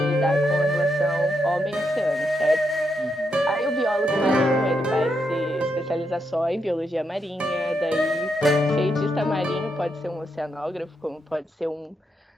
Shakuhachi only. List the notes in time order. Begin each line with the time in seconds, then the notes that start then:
Already playing: C5
0.19 C#5
0.40 D5
1.71 D#5
3.31 C#5
3.44 D5
4.33 C5
4.85 A4
5.16 C5
7.40 D5
7.93 D#5
8.45 D5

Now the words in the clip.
lidar com a relação homem-oceano, certo? Uhum. Aí o biólogo marinho, ele vai se especializar só em biologia marinha, daí cientista marinho pode ser um oceanógrafo, como pode ser um,